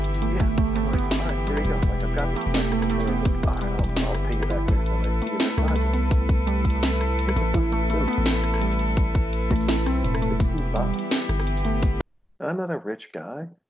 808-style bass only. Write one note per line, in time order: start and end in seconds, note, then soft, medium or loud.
0.00 1.64 G1 medium
1.65 1.82 E1 medium
1.83 2.35 E1 loud
2.46 3.78 E1 medium
3.79 4.16 E1 medium
4.15 4.67 G1 medium
4.68 5.21 A1 loud
5.58 7.35 C2 medium
7.36 7.53 A1 medium
7.54 8.07 A1 loud
8.18 9.50 A1 medium
9.51 9.88 A1 medium
9.86 10.03 B1 medium
10.04 10.39 E1 loud
10.40 10.92 E1 loud
11.29 12.01 G1 medium